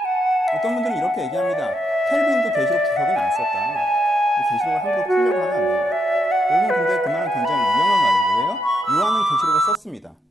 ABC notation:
X:1
M:3/4
L:1/16
Q:1/4=75
K:Emix
V:1 name="Flute"
f2 e2 f2 c d e4 | d2 f g a2 g4 f d | F c d2 e2 f2 B2 e g | b6 c' e' d'2 e'2 |]